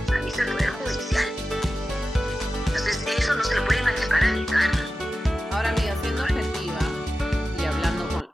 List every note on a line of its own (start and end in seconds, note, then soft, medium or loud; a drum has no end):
0.00 8.20 A4 medium
0.08 0.30 G1 loud
0.08 0.23 G3 medium
0.08 0.21 A3 loud
0.08 0.23 B3 medium
0.08 0.23 D4 medium
0.08 0.23 A4 medium
0.08 0.32 B4 loud
0.08 4.18 D5 medium
0.08 4.18 G5 medium
0.08 4.18 B5 medium
0.08 kick loud
0.08 closed hi-hat medium
0.21 0.33 D4 medium
0.21 closed hi-hat medium
0.34 0.56 G1 medium
0.34 0.41 A3 medium
0.34 clap medium
0.34 closed hi-hat loud
0.47 0.96 G3 medium
0.47 0.96 B3 medium
0.47 0.96 D4 medium
0.47 0.71 G4 medium
0.47 0.59 G4 loud
0.47 0.96 A4 loud
0.47 closed hi-hat soft
0.60 0.71 G1 medium
0.60 0.72 A3 loud
0.60 kick loud
0.60 snare loud
0.60 clap medium
0.60 closed hi-hat medium
0.73 0.85 A4 medium
0.73 closed hi-hat medium
0.86 0.97 G1 medium
0.86 0.98 A3 medium
0.86 1.01 B4 medium
0.86 closed hi-hat loud
0.99 1.35 G3 medium
0.99 1.35 B3 medium
0.99 1.34 D4 medium
0.99 1.10 D4 loud
0.99 1.35 A4 loud
0.99 closed hi-hat medium
1.12 1.23 G1 medium
1.12 1.24 A3 loud
1.12 1.35 A4 loud
1.12 kick loud
1.12 closed hi-hat medium
1.24 1.36 D4 medium
1.24 closed hi-hat soft
1.37 1.59 G1 medium
1.37 1.44 A3 medium
1.37 closed hi-hat loud
1.50 1.60 G3 medium
1.50 1.60 B3 medium
1.50 1.60 D4 medium
1.50 1.63 G4 loud
1.50 1.74 A4 loud
1.50 1.60 A4 medium
1.50 closed hi-hat medium
1.63 1.85 G1 medium
1.63 1.86 G3 medium
1.63 1.75 A3 loud
1.63 1.86 B3 medium
1.63 1.86 D4 medium
1.63 1.86 G4 medium
1.63 kick loud
1.63 snare loud
1.63 clap medium
1.63 closed hi-hat medium
1.76 1.88 A4 medium
1.76 closed hi-hat medium
1.89 2.11 G1 loud
1.89 2.12 G3 medium
1.89 2.02 A3 medium
1.89 2.12 B3 medium
1.89 2.12 D4 medium
1.89 2.12 A4 loud
1.89 2.05 C#5 medium
1.89 closed hi-hat medium
2.02 2.14 D4 loud
2.02 closed hi-hat medium
2.15 2.37 G1 medium
2.15 2.30 G3 medium
2.15 2.28 A3 loud
2.15 2.30 B3 medium
2.15 2.30 D4 medium
2.15 2.30 A4 medium
2.15 2.47 B4 loud
2.15 kick loud
2.15 closed hi-hat medium
2.28 2.40 D4 medium
2.28 snare soft
2.28 closed hi-hat medium
2.41 2.63 G1 medium
2.41 2.48 A3 medium
2.41 clap medium
2.41 closed hi-hat loud
2.54 3.03 G3 medium
2.54 3.03 B3 medium
2.54 3.03 D4 medium
2.54 2.66 G4 loud
2.54 3.03 A4 loud
2.54 closed hi-hat soft
2.67 2.88 G1 medium
2.67 2.78 A3 loud
2.67 2.91 B4 medium
2.67 kick loud
2.67 snare loud
2.67 clap medium
2.67 closed hi-hat medium
2.79 2.91 A4 medium
2.79 closed hi-hat medium
2.93 3.04 G1 medium
2.93 3.05 A3 medium
2.93 closed hi-hat loud
3.06 3.41 G3 medium
3.06 3.41 B3 medium
3.06 3.41 D4 medium
3.06 3.17 D4 loud
3.06 3.41 A4 loud
3.06 3.29 D5 loud
3.06 closed hi-hat medium
3.18 3.40 D2 medium
3.18 3.31 A3 loud
3.18 kick loud
3.18 closed hi-hat medium
3.32 3.43 D4 medium
3.32 closed hi-hat medium
3.44 3.66 G1 medium
3.44 3.52 A3 medium
3.44 4.12 B4 loud
3.44 closed hi-hat loud
3.57 3.67 G3 medium
3.57 3.67 B3 medium
3.57 3.67 D4 medium
3.57 3.70 G4 loud
3.57 3.67 A4 medium
3.57 closed hi-hat medium
3.70 3.92 G1 medium
3.70 3.93 G3 medium
3.70 3.82 A3 loud
3.70 3.93 B3 medium
3.70 3.93 D4 medium
3.70 3.93 G4 loud
3.70 kick loud
3.70 snare loud
3.70 clap medium
3.70 closed hi-hat medium
3.84 3.95 A4 medium
3.84 closed hi-hat medium
3.96 4.18 G1 loud
3.96 4.19 G3 medium
3.96 4.09 A3 medium
3.96 4.19 B3 medium
3.96 4.19 D4 medium
3.96 4.19 A4 loud
3.96 closed hi-hat loud
4.09 4.21 D4 loud
4.09 closed hi-hat medium
4.21 4.43 D2 loud
4.21 4.37 F#3 medium
4.21 4.37 A3 medium
4.21 4.35 A3 loud
4.21 4.37 D4 medium
4.21 4.46 F#4 loud
4.21 4.37 A4 medium
4.21 8.20 F#5 medium
4.21 8.20 D6 medium
4.21 kick loud
4.21 closed hi-hat medium
4.35 4.47 F#4 medium
4.35 closed hi-hat medium
4.48 4.69 D2 loud
4.48 4.55 A3 medium
4.48 clap medium
4.48 closed hi-hat medium
4.61 5.10 F#3 medium
4.61 5.10 A3 medium
4.61 4.84 D4 medium
4.61 5.10 D4 medium
4.61 4.73 A4 loud
4.61 5.10 A4 loud
4.61 closed hi-hat medium
4.73 4.84 D2 medium
4.73 4.85 A3 loud
4.73 kick loud
4.73 snare loud
4.73 clap medium
4.73 closed hi-hat medium
4.87 4.98 D5 medium
4.87 closed hi-hat medium
4.99 5.10 D2 medium
4.99 5.12 A3 medium
4.99 5.15 F#4 medium
4.99 closed hi-hat medium
5.12 5.48 F#3 medium
5.12 5.48 A3 medium
5.12 5.48 D4 medium
5.12 5.24 F#4 loud
5.12 5.48 A4 loud
5.12 closed hi-hat medium
5.25 5.36 D2 medium
5.25 5.38 A3 loud
5.25 5.49 E4 loud
5.25 kick loud
5.25 closed hi-hat medium
5.38 5.50 F#4 medium
5.38 closed hi-hat medium
5.51 5.73 D2 medium
5.51 5.58 A3 medium
5.51 closed hi-hat loud
5.64 5.74 F#3 medium
5.64 5.74 A3 medium
5.64 5.74 D4 medium
5.64 5.88 E4 medium
5.64 5.74 A4 medium
5.64 5.77 A4 loud
5.64 closed hi-hat medium
5.77 5.99 D2 medium
5.77 6.00 F#3 medium
5.77 5.89 A3 loud
5.77 6.00 A3 medium
5.77 6.00 D4 medium
5.77 6.00 F#4 medium
5.77 kick loud
5.77 snare loud
5.77 clap medium
5.77 closed hi-hat medium
5.90 6.02 D5 medium
5.90 closed hi-hat medium
6.03 6.25 D2 loud
6.03 6.26 F#3 medium
6.03 6.26 A3 medium
6.03 6.16 A3 medium
6.03 6.26 D4 medium
6.03 6.19 G4 medium
6.03 6.26 A4 loud
6.03 closed hi-hat loud
6.16 6.28 F#4 loud
6.16 closed hi-hat medium
6.29 6.51 D2 medium
6.29 6.43 F#3 medium
6.29 6.44 A3 medium
6.29 6.41 A3 loud
6.29 6.43 D4 medium
6.29 6.60 F#4 loud
6.29 6.44 A4 medium
6.29 kick loud
6.29 closed hi-hat medium
6.42 6.53 F#4 medium
6.42 snare soft
6.42 closed hi-hat medium
6.54 6.76 D2 loud
6.54 6.62 A3 medium
6.54 clap medium
6.54 closed hi-hat loud
6.68 7.16 F#3 medium
6.68 7.16 A3 medium
6.68 7.16 D4 medium
6.68 7.16 A4 loud
6.68 6.80 A4 loud
6.68 closed hi-hat medium
6.80 7.02 D2 medium
6.80 6.92 A3 loud
6.80 7.04 F#4 loud
6.80 kick loud
6.80 snare loud
6.80 clap medium
6.80 closed hi-hat medium
6.94 7.05 D5 medium
6.94 closed hi-hat medium
7.07 7.17 D2 medium
7.07 7.19 A3 medium
7.07 closed hi-hat medium
7.19 7.55 F#3 medium
7.19 7.55 A3 medium
7.19 7.55 D4 medium
7.19 7.43 D4 loud
7.19 7.31 F#4 loud
7.19 7.55 A4 loud
7.19 kick medium
7.19 closed hi-hat medium
7.32 7.54 A1 medium
7.32 7.45 A3 loud
7.32 kick loud
7.32 closed hi-hat medium
7.45 7.57 F#4 medium
7.45 closed hi-hat medium
7.58 7.80 D2 loud
7.58 7.65 A3 medium
7.58 8.20 C#4 loud
7.58 closed hi-hat loud
7.71 8.07 D3 medium
7.71 8.07 F#3 loud
7.71 8.07 A3 medium
7.71 7.83 A4 loud
7.71 8.07 A4 loud
7.71 closed hi-hat medium
7.84 8.06 D1 medium
7.84 7.96 A3 loud
7.84 kick loud
7.84 snare loud
7.84 clap loud
7.84 closed hi-hat medium
7.97 8.09 D5 medium
7.97 closed hi-hat medium
8.10 8.20 D2 medium
8.10 8.20 F#3 loud
8.10 8.20 A3 medium
8.10 8.20 D4 medium
8.10 8.20 A4 loud
8.10 closed hi-hat medium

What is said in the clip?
ha visto el Poder Judicial. Entonces, eso no se lo pueden achacar a Vizcarra. Ahora, amiga, siendo objetiva y hablando con,